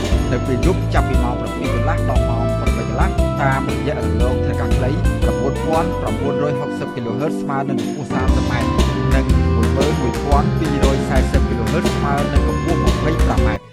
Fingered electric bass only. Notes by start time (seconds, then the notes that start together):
0.12 G1
0.63 A1
1.14 B1
1.66 G#1
2.16 A1
2.67 C2
3.18 C2
3.69 D2
4.02 E2
4.20 F1
4.71 A1
5.22 C2
5.74 F#1
8.28 C2
8.61 D2
8.79 C2
9.30 E2
9.81 D2
10.14 B1
10.32 C2
10.65 B1
10.83 C2
11.34 D2
11.84 C2
12.18 B1
12.36 D2
12.69 C2
12.87 A#1
13.37 D2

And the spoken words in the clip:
នៅពេលយប់ចាប់ពីម៉ោង7កន្លះដល់ម៉ោង8កន្លះ តាមរយៈរលកធាតុអាកាសខ្លី9960 kHz ស្មើនឹងកម្ពស់ 30m និង11240 kHz ស្មើនឹងកម្ពស់ 25m